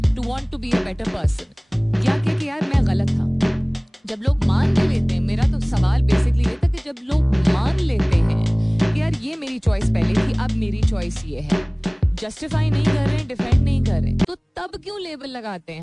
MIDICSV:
0, 0, Header, 1, 3, 480
1, 0, Start_track
1, 0, Key_signature, 0, "minor"
1, 0, Tempo, 674157
1, 26, Time_signature, 4, 2, 24, 8
1, 10144, End_track
2, 0, Start_track
2, 0, Title_t, "Upright bass"
2, 0, Program_c, 0, 32
2, 0, Note_on_c, 0, 33, 88
2, 269, Note_off_c, 0, 33, 0
2, 269, Note_on_c, 0, 28, 89
2, 727, Note_off_c, 0, 28, 0
2, 1225, Note_on_c, 0, 33, 80
2, 1685, Note_off_c, 0, 33, 0
2, 1949, Note_on_c, 0, 29, 92
2, 2647, Note_off_c, 0, 29, 0
2, 3142, Note_on_c, 0, 29, 98
2, 4107, Note_off_c, 0, 29, 0
2, 4107, Note_on_c, 0, 36, 91
2, 4566, Note_off_c, 0, 36, 0
2, 5064, Note_on_c, 0, 36, 88
2, 5765, Note_off_c, 0, 36, 0
2, 5785, Note_on_c, 0, 33, 92
2, 6485, Note_off_c, 0, 33, 0
2, 6991, Note_on_c, 0, 33, 93
2, 7949, Note_off_c, 0, 33, 0
2, 7949, Note_on_c, 0, 28, 91
2, 8407, Note_off_c, 0, 28, 0
2, 8910, Note_on_c, 0, 33, 77
2, 9368, Note_off_c, 0, 33, 0
2, 9625, Note_on_c, 0, 29, 93
2, 10144, Note_off_c, 0, 29, 0
2, 10144, End_track
3, 0, Start_track
3, 0, Title_t, "Drums"
3, 28, Note_on_c, 9, 36, 111
3, 28, Note_on_c, 9, 42, 90
3, 99, Note_off_c, 9, 36, 0
3, 99, Note_off_c, 9, 42, 0
3, 163, Note_on_c, 9, 42, 48
3, 235, Note_off_c, 9, 42, 0
3, 267, Note_on_c, 9, 42, 66
3, 338, Note_off_c, 9, 42, 0
3, 507, Note_on_c, 9, 42, 81
3, 520, Note_on_c, 9, 38, 121
3, 578, Note_off_c, 9, 42, 0
3, 591, Note_off_c, 9, 38, 0
3, 745, Note_on_c, 9, 42, 68
3, 758, Note_on_c, 9, 38, 50
3, 816, Note_off_c, 9, 42, 0
3, 829, Note_off_c, 9, 38, 0
3, 882, Note_on_c, 9, 36, 87
3, 954, Note_off_c, 9, 36, 0
3, 987, Note_on_c, 9, 42, 86
3, 1058, Note_off_c, 9, 42, 0
3, 1121, Note_on_c, 9, 42, 43
3, 1192, Note_off_c, 9, 42, 0
3, 1226, Note_on_c, 9, 42, 61
3, 1297, Note_off_c, 9, 42, 0
3, 1378, Note_on_c, 9, 38, 36
3, 1449, Note_off_c, 9, 38, 0
3, 1466, Note_on_c, 9, 42, 78
3, 1478, Note_on_c, 9, 38, 114
3, 1537, Note_off_c, 9, 42, 0
3, 1550, Note_off_c, 9, 38, 0
3, 1615, Note_on_c, 9, 38, 56
3, 1686, Note_off_c, 9, 38, 0
3, 1710, Note_on_c, 9, 42, 65
3, 1781, Note_off_c, 9, 42, 0
3, 1858, Note_on_c, 9, 38, 58
3, 1929, Note_off_c, 9, 38, 0
3, 1948, Note_on_c, 9, 36, 114
3, 1948, Note_on_c, 9, 42, 91
3, 2019, Note_off_c, 9, 36, 0
3, 2019, Note_off_c, 9, 42, 0
3, 2189, Note_on_c, 9, 42, 73
3, 2261, Note_off_c, 9, 42, 0
3, 2425, Note_on_c, 9, 42, 88
3, 2438, Note_on_c, 9, 38, 108
3, 2496, Note_off_c, 9, 42, 0
3, 2509, Note_off_c, 9, 38, 0
3, 2669, Note_on_c, 9, 42, 71
3, 2740, Note_off_c, 9, 42, 0
3, 2806, Note_on_c, 9, 42, 42
3, 2877, Note_off_c, 9, 42, 0
3, 2909, Note_on_c, 9, 42, 89
3, 2980, Note_off_c, 9, 42, 0
3, 3042, Note_on_c, 9, 36, 91
3, 3114, Note_off_c, 9, 36, 0
3, 3147, Note_on_c, 9, 42, 64
3, 3218, Note_off_c, 9, 42, 0
3, 3296, Note_on_c, 9, 38, 44
3, 3367, Note_off_c, 9, 38, 0
3, 3386, Note_on_c, 9, 42, 88
3, 3398, Note_on_c, 9, 38, 112
3, 3457, Note_off_c, 9, 42, 0
3, 3470, Note_off_c, 9, 38, 0
3, 3524, Note_on_c, 9, 42, 46
3, 3595, Note_off_c, 9, 42, 0
3, 3626, Note_on_c, 9, 42, 69
3, 3697, Note_off_c, 9, 42, 0
3, 3861, Note_on_c, 9, 42, 88
3, 3864, Note_on_c, 9, 36, 109
3, 3932, Note_off_c, 9, 42, 0
3, 3935, Note_off_c, 9, 36, 0
3, 4002, Note_on_c, 9, 42, 45
3, 4074, Note_off_c, 9, 42, 0
3, 4105, Note_on_c, 9, 42, 73
3, 4176, Note_off_c, 9, 42, 0
3, 4345, Note_on_c, 9, 42, 86
3, 4358, Note_on_c, 9, 38, 116
3, 4416, Note_off_c, 9, 42, 0
3, 4429, Note_off_c, 9, 38, 0
3, 4584, Note_on_c, 9, 42, 68
3, 4597, Note_on_c, 9, 38, 50
3, 4655, Note_off_c, 9, 42, 0
3, 4668, Note_off_c, 9, 38, 0
3, 4719, Note_on_c, 9, 36, 92
3, 4790, Note_off_c, 9, 36, 0
3, 4822, Note_on_c, 9, 42, 86
3, 4894, Note_off_c, 9, 42, 0
3, 4960, Note_on_c, 9, 42, 42
3, 5031, Note_off_c, 9, 42, 0
3, 5064, Note_on_c, 9, 42, 61
3, 5136, Note_off_c, 9, 42, 0
3, 5216, Note_on_c, 9, 38, 36
3, 5287, Note_off_c, 9, 38, 0
3, 5304, Note_on_c, 9, 42, 81
3, 5317, Note_on_c, 9, 38, 114
3, 5376, Note_off_c, 9, 42, 0
3, 5388, Note_off_c, 9, 38, 0
3, 5452, Note_on_c, 9, 38, 52
3, 5523, Note_off_c, 9, 38, 0
3, 5542, Note_on_c, 9, 42, 70
3, 5613, Note_off_c, 9, 42, 0
3, 5692, Note_on_c, 9, 38, 59
3, 5764, Note_off_c, 9, 38, 0
3, 5784, Note_on_c, 9, 42, 96
3, 5786, Note_on_c, 9, 36, 114
3, 5855, Note_off_c, 9, 42, 0
3, 5857, Note_off_c, 9, 36, 0
3, 6024, Note_on_c, 9, 42, 72
3, 6095, Note_off_c, 9, 42, 0
3, 6263, Note_on_c, 9, 42, 94
3, 6276, Note_on_c, 9, 38, 109
3, 6334, Note_off_c, 9, 42, 0
3, 6347, Note_off_c, 9, 38, 0
3, 6505, Note_on_c, 9, 42, 69
3, 6576, Note_off_c, 9, 42, 0
3, 6643, Note_on_c, 9, 42, 44
3, 6714, Note_off_c, 9, 42, 0
3, 6744, Note_on_c, 9, 42, 95
3, 6815, Note_off_c, 9, 42, 0
3, 6882, Note_on_c, 9, 36, 92
3, 6953, Note_off_c, 9, 36, 0
3, 6986, Note_on_c, 9, 42, 60
3, 7057, Note_off_c, 9, 42, 0
3, 7134, Note_on_c, 9, 38, 45
3, 7205, Note_off_c, 9, 38, 0
3, 7227, Note_on_c, 9, 42, 82
3, 7240, Note_on_c, 9, 38, 109
3, 7298, Note_off_c, 9, 42, 0
3, 7311, Note_off_c, 9, 38, 0
3, 7363, Note_on_c, 9, 42, 45
3, 7434, Note_off_c, 9, 42, 0
3, 7470, Note_on_c, 9, 42, 66
3, 7542, Note_off_c, 9, 42, 0
3, 7708, Note_on_c, 9, 42, 90
3, 7709, Note_on_c, 9, 36, 110
3, 7779, Note_off_c, 9, 42, 0
3, 7780, Note_off_c, 9, 36, 0
3, 7845, Note_on_c, 9, 42, 49
3, 7916, Note_off_c, 9, 42, 0
3, 7947, Note_on_c, 9, 42, 72
3, 8018, Note_off_c, 9, 42, 0
3, 8186, Note_on_c, 9, 42, 84
3, 8199, Note_on_c, 9, 38, 115
3, 8257, Note_off_c, 9, 42, 0
3, 8270, Note_off_c, 9, 38, 0
3, 8428, Note_on_c, 9, 42, 70
3, 8441, Note_on_c, 9, 38, 52
3, 8499, Note_off_c, 9, 42, 0
3, 8512, Note_off_c, 9, 38, 0
3, 8562, Note_on_c, 9, 36, 93
3, 8634, Note_off_c, 9, 36, 0
3, 8669, Note_on_c, 9, 42, 92
3, 8740, Note_off_c, 9, 42, 0
3, 8806, Note_on_c, 9, 42, 42
3, 8877, Note_off_c, 9, 42, 0
3, 8907, Note_on_c, 9, 42, 58
3, 8979, Note_off_c, 9, 42, 0
3, 9057, Note_on_c, 9, 38, 33
3, 9128, Note_off_c, 9, 38, 0
3, 9147, Note_on_c, 9, 42, 85
3, 9160, Note_on_c, 9, 38, 115
3, 9219, Note_off_c, 9, 42, 0
3, 9231, Note_off_c, 9, 38, 0
3, 9295, Note_on_c, 9, 38, 55
3, 9366, Note_off_c, 9, 38, 0
3, 9386, Note_on_c, 9, 42, 70
3, 9457, Note_off_c, 9, 42, 0
3, 9536, Note_on_c, 9, 38, 56
3, 9607, Note_off_c, 9, 38, 0
3, 9626, Note_on_c, 9, 42, 89
3, 9627, Note_on_c, 9, 36, 116
3, 9697, Note_off_c, 9, 42, 0
3, 9698, Note_off_c, 9, 36, 0
3, 9866, Note_on_c, 9, 42, 68
3, 9938, Note_off_c, 9, 42, 0
3, 10107, Note_on_c, 9, 42, 89
3, 10120, Note_on_c, 9, 38, 113
3, 10144, Note_off_c, 9, 38, 0
3, 10144, Note_off_c, 9, 42, 0
3, 10144, End_track
0, 0, End_of_file